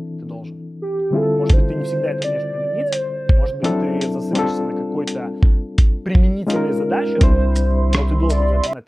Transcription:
Already playing: E3 C4 D4 E4 A4
0.82 G4
1.11 D3 G3 C4 E4
1.15 F4 G#4 A4
1.23 A4
1.50 C5, kick, closed hi-hat
2.22 D5, closed hi-hat
2.81 C5
2.93 closed hi-hat
3.29 kick
3.63 F3 C4 D4 E4 A4, closed hi-hat
3.69 F#3
4.01 closed hi-hat
4.33 G3 C4 D4, closed hi-hat
4.37 F4 A4
5.08 closed hi-hat
5.43 kick
5.78 kick, closed hi-hat
6.15 kick
6.47 G#3 C#4 D#4 F4 G#4, closed hi-hat
6.52 A#4
7.18 C2 G3 C4 D4 E4 G4 E5 B5 C6, kick, closed hi-hat
7.23 C5
7.55 shaker
7.93 cross-stick, closed hi-hat
8.30 D5, shaker
8.64 E5, closed hi-hat

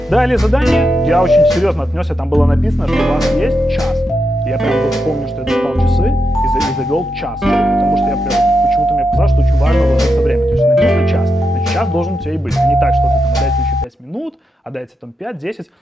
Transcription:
Already playing: B3 E4 A4
0.09 C2
0.36 B1, snare
0.62 E1 B3, brush sweep, snare
0.68 E4
0.72 A4 E5
1.27 D5
1.49 D#2, snare, hi-hat pedal
2.34 E1, brush sweep
2.88 E3
2.93 C4 D4
2.99 G#4
3.20 C5, snare, hi-hat pedal
3.78 snare
4.07 A1 E5, brush sweep
4.60 A3
4.64 C4 G4
4.71 B4
4.91 snare, hi-hat pedal
5.47 G1 C4 G4 B4, snare
5.75 E1 G5, brush sweep
6.35 A5
6.60 F#1 G5, snare, hi-hat pedal
7.42 G1 G3, brush sweep
7.46 D4 F4 F5
7.53 A#4
8.03 G5
8.30 F5, snare, hi-hat pedal
9.13 C2, brush sweep
9.17 E5
9.66 A#3
9.73 E4 C5
9.98 snare, hi-hat pedal
10.03 A#4
10.52 C3
10.59 D5
10.77 F2 F3
10.82 A3, brush sweep
10.87 G4 E5
11.42 G5
11.66 snare, hi-hat pedal
12.20 F#2
12.49 C2, brush sweep, snare
12.56 F5
13.11 E5
13.35 G5, snare, hi-hat pedal

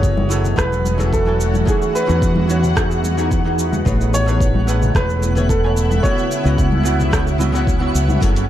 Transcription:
Already playing: F#1 E3 F#3 A3 C#4 E4 F#4 G#4 A4 C#5 F#5
0.03 kick, cabasa
0.17 high conga
0.29 F#3 E4 G#4 A4, cabasa
0.44 low conga, cabasa
0.56 E1 F#3 E4 G#4 A4 B4, kick, cross-stick, cabasa
0.73 cabasa
0.84 high conga, cabasa
0.98 F#3 E4 G#4 A4, low conga, cabasa
1.13 A4, kick, cabasa
1.25 F#3 E4 A4 G#5
1.41 cabasa
1.54 high conga, cabasa
1.65 E3 B3 D#4 F#4 G#4, kick, cabasa
1.82 cabasa
1.95 B4, cabasa
2.06 E2 E3 D#4 F#4 G#4, cabasa
2.22 kick, cabasa
2.36 high conga
2.48 E3 D#4 F#4 C#5, cabasa
2.64 low conga, cabasa
2.75 E3 D#4 F#4 G#4, kick, cross-stick, cabasa
2.91 cabasa
3.04 high conga, cabasa
3.17 E3 D#4 F#4 G#4, cabasa
3.31 kick, cabasa
3.45 E3 D#4 F#4 G#4
3.59 cabasa
3.73 high conga, low conga, cabasa
3.85 A1 C#3 A3 B3 E4 G#4 B4 C#5, kick, cabasa
4.01 cabasa
4.14 C#5, cabasa
4.26 A3 G#4 B4 C#5, cabasa
4.40 kick, cabasa
4.55 high conga
4.67 A3 G#4 B4 F#5, cabasa
4.82 low conga, cabasa
4.95 E1 A3 G#4 B4 C#5, kick, cross-stick, cabasa
5.10 cabasa
5.22 high conga, cabasa
5.35 A3 G#4 B4 C#5, low conga, cabasa
5.49 A4, kick, cabasa
5.64 A3 B4 C#5 G#5
5.77 cabasa
5.91 high conga, cabasa
6.03 C#3 F#3 B3 C#4 E4 F#4 C#5 D#5, kick, cabasa
6.18 cabasa
6.31 cabasa
6.44 C#2 C#3 B3 E4 F#4 D#5, cabasa
6.58 kick, cabasa
6.72 high conga
6.83 C#3 B3 E4 F#4 F#5, cabasa
7.00 low conga, cabasa
7.11 C#3 B3 E4 F#4 D#5, kick, cross-stick, cabasa
7.27 cabasa
7.38 C#3 B3 E4 F#4 D#5, high conga, cabasa
7.52 C#3 B3 E4 F#4 F#5, cabasa
7.67 kick, cabasa
7.80 C#3 B3 E4 F#4 E5
7.95 C#2, cabasa
8.08 high conga, low conga, cabasa
8.20 F#1 E3 F#3 A3 E4 F#4 G#4 A4, kick, open hi-hat, cabasa
8.36 open hi-hat, cabasa

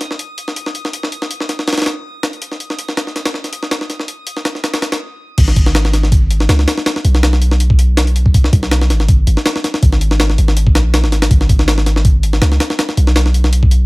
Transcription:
Already playing: D#6
0.01 snare, closed hi-hat
0.11 snare
0.19 closed hi-hat
0.38 closed hi-hat
0.48 snare
0.56 closed hi-hat
0.66 snare
0.75 closed hi-hat
0.85 snare
0.93 closed hi-hat
1.03 snare
1.12 closed hi-hat
1.22 snare
1.31 closed hi-hat
1.40 snare
1.49 snare, closed hi-hat
1.59 snare
1.68 snare, closed hi-hat
1.73 snare, closed hi-hat
1.78 snare, closed hi-hat
1.82 snare, closed hi-hat
1.86 snare, closed hi-hat
2.23 snare, closed hi-hat
2.33 closed hi-hat
2.42 closed hi-hat
2.52 snare
2.60 closed hi-hat
2.70 snare
2.79 closed hi-hat
2.89 snare
2.97 snare, closed hi-hat
3.07 snare
3.16 snare, closed hi-hat
3.25 snare, closed hi-hat
3.34 snare
3.44 snare, closed hi-hat
3.53 closed hi-hat
3.63 snare
3.71 snare, closed hi-hat
3.81 snare
3.90 snare, closed hi-hat
4.00 snare
4.08 closed hi-hat
4.27 closed hi-hat
4.37 snare
4.45 snare, closed hi-hat
4.55 snare
4.64 snare, closed hi-hat
4.74 snare, closed hi-hat
4.82 snare, closed hi-hat
4.92 snare, closed hi-hat
5.38 G#1, kick, closed hi-hat, crash
5.48 snare
5.56 kick, closed hi-hat
5.66 snare
5.75 snare, closed hi-hat
5.85 snare
5.93 snare, closed hi-hat
6.03 snare
6.12 kick, closed hi-hat
6.31 closed hi-hat
6.40 snare
6.49 C#2, snare, closed hi-hat
6.59 snare
6.68 snare, closed hi-hat
6.78 snare
6.86 snare, closed hi-hat
6.96 snare
7.05 B1, closed hi-hat
7.15 snare
7.23 snare, closed hi-hat
7.33 snare
7.42 closed hi-hat
7.51 snare
7.60 closed hi-hat
7.70 kick
7.79 closed hi-hat
7.97 snare, closed hi-hat
8.07 closed hi-hat
8.16 closed hi-hat
8.26 kick
8.34 kick, closed hi-hat
8.44 snare
8.53 B1, kick, closed hi-hat
8.63 snare
8.71 snare, closed hi-hat
8.81 snare
8.90 G#1, snare, closed hi-hat
9.00 snare
9.08 kick, closed hi-hat
9.27 G#1, closed hi-hat
9.37 snare
9.46 snare, closed hi-hat
9.56 snare
9.64 snare, closed hi-hat
9.74 snare
9.83 G#1, kick, closed hi-hat
9.92 snare
10.01 closed hi-hat
10.11 snare
10.20 snare, closed hi-hat
10.30 snare
10.38 G#1, closed hi-hat
10.48 snare
10.57 closed hi-hat
10.67 kick
10.75 A#1, snare, closed hi-hat
10.94 snare, closed hi-hat
11.04 G#1, snare
11.12 snare, closed hi-hat
11.22 snare, closed hi-hat
11.31 G#1, kick, closed hi-hat
11.41 snare
11.49 kick, closed hi-hat
11.59 snare
11.68 snare, closed hi-hat
11.78 snare
11.86 snare, closed hi-hat
11.96 snare
12.05 kick, closed hi-hat
12.23 closed hi-hat
12.33 snare
12.42 C#2, snare, closed hi-hat
12.52 snare
12.60 snare, closed hi-hat
12.70 snare
12.79 snare, closed hi-hat
12.89 snare
12.97 B1, closed hi-hat
13.07 snare
13.16 snare, closed hi-hat
13.26 snare
13.34 closed hi-hat
13.44 snare
13.53 closed hi-hat
13.63 kick
13.71 closed hi-hat

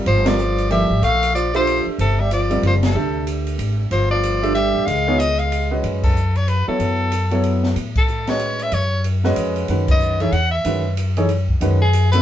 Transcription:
0.06 G1 F3 C5, ride
0.25 F3 G3 C4 F4 A#4 D5, snare, ride
0.39 hi-hat pedal
0.58 ride
0.70 F3 G3 A#3 E4 A4 C5 E5, ride
0.90 G#1
1.02 A#1 A3 F5, ride
1.23 ride
1.34 F3 D5, hi-hat pedal
1.54 F3 A3 D4 G4 C5 E5, ride
1.67 ride
1.87 muted upright bass stroke
1.98 G1 C3 A4, ride
2.20 G3 E5
2.31 F3 D5, hi-hat pedal, ride
2.50 G3 C4 F4 A#4 D5, ride
2.63 F#1 F3, ride
2.67 C5
2.83 C3 A4, snare, ride
2.95 D2 A3 D4 G4 C5 E5
3.27 hi-hat pedal, ride
3.47 ride
3.58 G#1, ride
3.91 G1 F3 C5, ride
4.11 F3 D5
4.23 hi-hat pedal, ride
4.43 A3 D4 G4 C5 E5, ride
4.55 G3 E5, ride
4.75 A#1
4.86 C#2 G#3 F5, ride
5.07 B3 D#4 F4 G#4 C#5
5.18 G#3 D#5, hi-hat pedal, ride
5.39 G#3 F5, ride
5.52 ride
5.71 G#3 C#4 F#4 B4 D#5
5.83 F#2, ride
6.03 A4, kick, crash
6.16 hi-hat pedal
6.36 C#5, ride
6.48 B4, ride
6.67 F#3 B3 E4 A4 C#5, muted upright bass stroke
6.80 F#2, ride
7.12 hi-hat pedal, ride
7.31 F#3 B3 E4 A4 C#5, ride
7.44 ride
7.64 snare
7.76 A2, ride
7.96 A4, kick, crash
8.08 hi-hat pedal
8.27 G#3 C#4 F#4 B4 C#5 D#5, snare, ride
8.39 ride
8.59 E5, ride
8.72 F#2 C#5, ride
9.04 ride
9.24 G#3 C#4 F#4 B4 D#5, snare
9.36 F2, hi-hat pedal, ride
9.56 ride
9.68 F#2 D#3 G#3 C#4 F#4 B4, ride
9.88 D#5, kick, crash
10.00 hi-hat pedal
10.20 E3 A3 D#4 G#4 C#5 E5, ride
10.32 E2 F#5, ride
10.51 E5
10.65 F#2 D#3 G#3 C#4 F#4 B4, ride
10.97 hi-hat pedal, ride
11.17 E3 A3 D#4 G#4 C#5, ride
11.29 ride
11.49 kick
11.61 F#2 D#3 G#3 C#4 F#4 B4, ride
11.82 G#4
11.93 hi-hat pedal, ride
12.12 C#3 F#3 B3 E4 A4 B4, ride

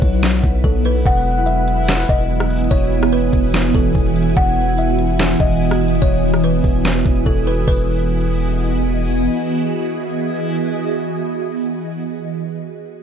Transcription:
Already playing: F#3 B3 E4 B4 F#5
0.02 B1, kick, closed hi-hat
0.23 snare, closed hi-hat
0.43 B1, kick, closed hi-hat
0.64 B1 A4, kick
0.85 B4, closed hi-hat
1.06 E1 E3 E4 F#4 F#5 G#5 D#6, kick, closed hi-hat
1.46 E5, closed hi-hat
1.68 closed hi-hat
1.88 snare, closed hi-hat
2.09 E1 D#5, kick, closed hi-hat
2.40 cross-stick
2.50 closed hi-hat
2.57 closed hi-hat
2.64 closed hi-hat
2.71 E1 C#5, kick, closed hi-hat
3.03 cross-stick
3.12 B4, closed hi-hat
3.33 E1, kick, closed hi-hat
3.54 snare, closed hi-hat
3.75 E1 A4, kick, closed hi-hat
3.95 E1, kick
4.16 closed hi-hat
4.23 closed hi-hat
4.30 closed hi-hat
4.37 E1 F#5, kick, closed hi-hat
4.78 E5, closed hi-hat
4.99 closed hi-hat
5.19 snare, closed hi-hat
5.40 E1 D#5, kick, closed hi-hat
5.71 cross-stick
5.81 closed hi-hat
5.88 closed hi-hat
5.95 closed hi-hat
6.02 E1 C#5, kick, closed hi-hat
6.34 cross-stick
6.44 B4, closed hi-hat
6.64 E1, kick, closed hi-hat
6.85 snare, closed hi-hat
7.06 E1, kick, closed hi-hat
7.26 E1 A4, kick
7.47 B4, closed hi-hat
7.68 E1 E3 B3 E4 F#4 G#4 B4 D#5 G#5, kick, open hi-hat

